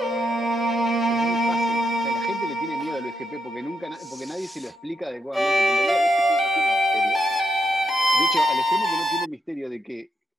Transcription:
0, 0, Header, 1, 2, 480
1, 0, Start_track
1, 0, Key_signature, -2, "major"
1, 0, Tempo, 1310044
1, 13, Time_signature, 4, 2, 24, 8
1, 493, Tempo, 1247401
1, 1453, Tempo, 1507538
1, 1933, Tempo, 1056338
1, 2413, Tempo, 1005025
1, 2893, Tempo, 950872
1, 3827, End_track
2, 0, Start_track
2, 0, Title_t, "Violin"
2, 0, Program_c, 0, 40
2, 8, Note_on_c, 0, 58, 67
2, 10, Note_on_c, 0, 70, 75
2, 719, Note_off_c, 0, 58, 0
2, 1451, Note_off_c, 0, 70, 0
2, 1933, Note_on_c, 0, 74, 91
2, 1935, Note_on_c, 0, 67, 77
2, 2161, Note_off_c, 0, 74, 0
2, 2163, Note_off_c, 0, 67, 0
2, 2176, Note_on_c, 0, 77, 92
2, 2405, Note_on_c, 0, 79, 90
2, 2411, Note_off_c, 0, 77, 0
2, 2768, Note_on_c, 0, 81, 93
2, 2769, Note_off_c, 0, 79, 0
2, 2886, Note_on_c, 0, 79, 93
2, 2890, Note_off_c, 0, 81, 0
2, 3134, Note_on_c, 0, 84, 108
2, 3137, Note_off_c, 0, 79, 0
2, 3376, Note_off_c, 0, 84, 0
2, 3376, Note_on_c, 0, 82, 92
2, 3612, Note_off_c, 0, 82, 0
2, 3614, Note_on_c, 0, 81, 90
2, 3827, Note_off_c, 0, 81, 0
2, 3827, End_track
0, 0, End_of_file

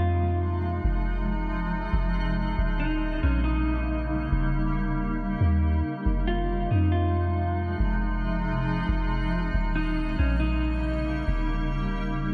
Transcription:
0, 0, Header, 1, 4, 480
1, 0, Start_track
1, 0, Key_signature, -4, "minor"
1, 0, Tempo, 434783
1, 928, Time_signature, 4, 2, 24, 8
1, 13618, End_track
2, 0, Start_track
2, 0, Title_t, "Clean electric guitar"
2, 0, Program_c, 0, 27
2, 0, Note_on_c, 0, 65, 83
2, 881, Note_off_c, 0, 65, 0
2, 3089, Note_on_c, 0, 63, 78
2, 3540, Note_off_c, 0, 63, 0
2, 3567, Note_on_c, 0, 61, 80
2, 3793, Note_off_c, 0, 61, 0
2, 3797, Note_on_c, 0, 63, 97
2, 4719, Note_off_c, 0, 63, 0
2, 6927, Note_on_c, 0, 65, 83
2, 7379, Note_off_c, 0, 65, 0
2, 7406, Note_on_c, 0, 63, 70
2, 7635, Note_off_c, 0, 63, 0
2, 7638, Note_on_c, 0, 65, 87
2, 8559, Note_off_c, 0, 65, 0
2, 10770, Note_on_c, 0, 63, 83
2, 11221, Note_off_c, 0, 63, 0
2, 11248, Note_on_c, 0, 61, 84
2, 11474, Note_off_c, 0, 61, 0
2, 11479, Note_on_c, 0, 63, 95
2, 12400, Note_off_c, 0, 63, 0
2, 13618, End_track
3, 0, Start_track
3, 0, Title_t, "Ambient pad"
3, 0, Program_c, 1, 92
3, 0, Note_on_c, 1, 48, 77
3, 0, Note_on_c, 1, 53, 72
3, 0, Note_on_c, 1, 56, 71
3, 0, Note_on_c, 1, 63, 87
3, 2811, Note_off_c, 1, 48, 0
3, 2811, Note_off_c, 1, 53, 0
3, 2811, Note_off_c, 1, 56, 0
3, 2811, Note_off_c, 1, 63, 0
3, 2850, Note_on_c, 1, 49, 78
3, 2850, Note_on_c, 1, 63, 83
3, 2851, Note_on_c, 1, 58, 71
3, 2852, Note_on_c, 1, 55, 71
3, 6651, Note_off_c, 1, 49, 0
3, 6651, Note_off_c, 1, 58, 0
3, 6652, Note_off_c, 1, 55, 0
3, 6688, Note_on_c, 1, 48, 75
3, 6689, Note_on_c, 1, 56, 75
3, 6690, Note_on_c, 1, 53, 69
3, 10490, Note_off_c, 1, 48, 0
3, 10491, Note_off_c, 1, 53, 0
3, 10491, Note_off_c, 1, 56, 0
3, 10527, Note_on_c, 1, 58, 71
3, 10528, Note_on_c, 1, 49, 75
3, 10528, Note_on_c, 1, 55, 70
3, 13618, Note_off_c, 1, 49, 0
3, 13618, Note_off_c, 1, 55, 0
3, 13618, Note_off_c, 1, 58, 0
3, 13618, Note_off_c, 1, 63, 0
3, 13618, End_track
4, 0, Start_track
4, 0, Title_t, "808-style bass"
4, 0, Program_c, 2, 38
4, 0, Note_on_c, 2, 41, 96
4, 885, Note_off_c, 2, 41, 0
4, 929, Note_on_c, 2, 29, 113
4, 2085, Note_off_c, 2, 29, 0
4, 2129, Note_on_c, 2, 29, 103
4, 2820, Note_off_c, 2, 29, 0
4, 2850, Note_on_c, 2, 27, 114
4, 3540, Note_off_c, 2, 27, 0
4, 3569, Note_on_c, 2, 34, 96
4, 4725, Note_off_c, 2, 34, 0
4, 4768, Note_on_c, 2, 27, 115
4, 5924, Note_off_c, 2, 27, 0
4, 5968, Note_on_c, 2, 39, 103
4, 6429, Note_off_c, 2, 39, 0
4, 6687, Note_on_c, 2, 29, 114
4, 7379, Note_off_c, 2, 29, 0
4, 7408, Note_on_c, 2, 41, 96
4, 8564, Note_off_c, 2, 41, 0
4, 8607, Note_on_c, 2, 29, 110
4, 9764, Note_off_c, 2, 29, 0
4, 9809, Note_on_c, 2, 29, 105
4, 10500, Note_off_c, 2, 29, 0
4, 10530, Note_on_c, 2, 27, 115
4, 11220, Note_off_c, 2, 27, 0
4, 11249, Note_on_c, 2, 34, 99
4, 12405, Note_off_c, 2, 34, 0
4, 12449, Note_on_c, 2, 27, 112
4, 13605, Note_off_c, 2, 27, 0
4, 13618, End_track
0, 0, End_of_file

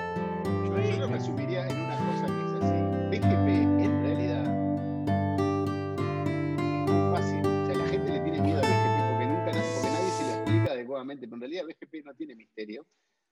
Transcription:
0, 0, Header, 1, 2, 480
1, 0, Start_track
1, 0, Tempo, 606673
1, 1102, Time_signature, 6, 3, 24, 8
1, 2059, Tempo, 617920
1, 4459, Tempo, 599401
1, 8441, End_track
2, 0, Start_track
2, 0, Title_t, "Steel-string acoustic guitar"
2, 0, Program_c, 0, 25
2, 0, Note_on_c, 0, 41, 71
2, 0, Note_on_c, 0, 60, 49
2, 0, Note_on_c, 0, 69, 102
2, 124, Note_on_c, 0, 53, 58
2, 126, Note_off_c, 0, 60, 0
2, 129, Note_on_c, 0, 55, 39
2, 352, Note_off_c, 0, 69, 0
2, 355, Note_on_c, 0, 67, 89
2, 360, Note_off_c, 0, 41, 0
2, 363, Note_on_c, 0, 43, 57
2, 606, Note_on_c, 0, 45, 59
2, 612, Note_off_c, 0, 43, 0
2, 846, Note_off_c, 0, 45, 0
2, 850, Note_on_c, 0, 47, 57
2, 1066, Note_off_c, 0, 53, 0
2, 1083, Note_off_c, 0, 47, 0
2, 1086, Note_on_c, 0, 48, 72
2, 1090, Note_off_c, 0, 67, 0
2, 1343, Note_on_c, 0, 69, 99
2, 1573, Note_off_c, 0, 48, 0
2, 1574, Note_on_c, 0, 52, 52
2, 1577, Note_off_c, 0, 55, 0
2, 1580, Note_on_c, 0, 55, 44
2, 1800, Note_off_c, 0, 69, 0
2, 1803, Note_on_c, 0, 67, 95
2, 2064, Note_on_c, 0, 43, 61
2, 2073, Note_on_c, 0, 60, 42
2, 2300, Note_off_c, 0, 60, 0
2, 2309, Note_on_c, 0, 60, 42
2, 2504, Note_off_c, 0, 52, 0
2, 2510, Note_off_c, 0, 43, 0
2, 2514, Note_off_c, 0, 60, 0
2, 2528, Note_off_c, 0, 67, 0
2, 2537, Note_on_c, 0, 43, 73
2, 2541, Note_on_c, 0, 62, 78
2, 2542, Note_on_c, 0, 50, 49
2, 2545, Note_off_c, 0, 55, 0
2, 2549, Note_on_c, 0, 59, 50
2, 2784, Note_off_c, 0, 59, 0
2, 2792, Note_on_c, 0, 59, 49
2, 3014, Note_off_c, 0, 50, 0
2, 3019, Note_off_c, 0, 59, 0
2, 3024, Note_on_c, 0, 50, 56
2, 3028, Note_on_c, 0, 59, 41
2, 3250, Note_off_c, 0, 59, 0
2, 3260, Note_on_c, 0, 59, 46
2, 3484, Note_off_c, 0, 43, 0
2, 3490, Note_off_c, 0, 59, 0
2, 3493, Note_on_c, 0, 43, 60
2, 3499, Note_on_c, 0, 59, 41
2, 3734, Note_off_c, 0, 62, 0
2, 3743, Note_on_c, 0, 62, 44
2, 3949, Note_off_c, 0, 43, 0
2, 3952, Note_off_c, 0, 59, 0
2, 3954, Note_off_c, 0, 62, 0
2, 3976, Note_on_c, 0, 43, 70
2, 3978, Note_on_c, 0, 69, 86
2, 4215, Note_off_c, 0, 69, 0
2, 4218, Note_on_c, 0, 67, 84
2, 4429, Note_off_c, 0, 67, 0
2, 4438, Note_on_c, 0, 67, 86
2, 4684, Note_off_c, 0, 67, 0
2, 4687, Note_on_c, 0, 65, 83
2, 4693, Note_off_c, 0, 50, 0
2, 4703, Note_on_c, 0, 50, 66
2, 4910, Note_off_c, 0, 65, 0
2, 4913, Note_on_c, 0, 64, 75
2, 5168, Note_off_c, 0, 64, 0
2, 5171, Note_on_c, 0, 65, 84
2, 5391, Note_off_c, 0, 43, 0
2, 5400, Note_off_c, 0, 65, 0
2, 5404, Note_on_c, 0, 67, 97
2, 5424, Note_on_c, 0, 43, 81
2, 5639, Note_off_c, 0, 67, 0
2, 5642, Note_on_c, 0, 69, 94
2, 5855, Note_off_c, 0, 69, 0
2, 5859, Note_on_c, 0, 67, 97
2, 6092, Note_off_c, 0, 67, 0
2, 6102, Note_on_c, 0, 67, 96
2, 6132, Note_off_c, 0, 43, 0
2, 6138, Note_on_c, 0, 40, 68
2, 6364, Note_off_c, 0, 40, 0
2, 6368, Note_on_c, 0, 41, 65
2, 6605, Note_off_c, 0, 41, 0
2, 6608, Note_on_c, 0, 43, 64
2, 6808, Note_off_c, 0, 67, 0
2, 6811, Note_on_c, 0, 69, 117
2, 6846, Note_off_c, 0, 43, 0
2, 6846, Note_off_c, 0, 50, 0
2, 6861, Note_on_c, 0, 45, 82
2, 7102, Note_on_c, 0, 60, 53
2, 7345, Note_on_c, 0, 64, 44
2, 7530, Note_off_c, 0, 69, 0
2, 7533, Note_on_c, 0, 71, 109
2, 7570, Note_on_c, 0, 57, 66
2, 7773, Note_off_c, 0, 71, 0
2, 7776, Note_on_c, 0, 69, 108
2, 8051, Note_off_c, 0, 64, 0
2, 8061, Note_on_c, 0, 64, 48
2, 8270, Note_off_c, 0, 64, 0
2, 8278, Note_off_c, 0, 69, 0
2, 8281, Note_on_c, 0, 64, 84
2, 8282, Note_off_c, 0, 45, 0
2, 8292, Note_on_c, 0, 45, 80
2, 8441, Note_off_c, 0, 45, 0
2, 8441, Note_off_c, 0, 57, 0
2, 8441, Note_off_c, 0, 60, 0
2, 8441, Note_off_c, 0, 64, 0
2, 8441, End_track
0, 0, End_of_file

